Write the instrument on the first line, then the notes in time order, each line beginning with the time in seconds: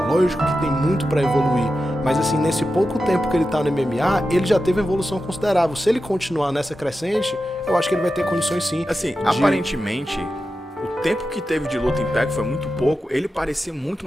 grand piano
Already playing: G2 D3 A#3 D4 D5 A5 D6
0.00 D#4
0.21 D4
0.39 D2 E5 B5 E6
0.62 C4
0.83 D3
1.03 C4
1.23 A3 B4 F#5 B5
1.46 C4
1.67 D4
1.89 C4
2.07 A2 A4 E5 A5
2.31 C4
2.54 D3
2.77 C4
3.00 A3 B4 F#5 B5
3.26 C4
3.52 D4
3.78 C4
4.00 C2 D#3 A3 C4 G4 C6
4.05 C5 G5
7.15 C5
7.67 D5
7.95 D#5
8.19 G2 D5
9.16 G3 A4
10.07 D4 F#4 G4
10.77 A4
10.97 B4
11.65 D5
11.86 D2 C5
12.77 F#3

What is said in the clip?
Lógico que tem muito pra evoluir. Mas assim, nesse pouco tempo que ele tá no MMA, ele já teve uma evolução considerável. Se ele continuar nessa crescente, eu acho que ele vai ter condições sim. Assim, de- aparentemente, o tempo que teve de luta em pé, que foi muito pouco, ele parecia muito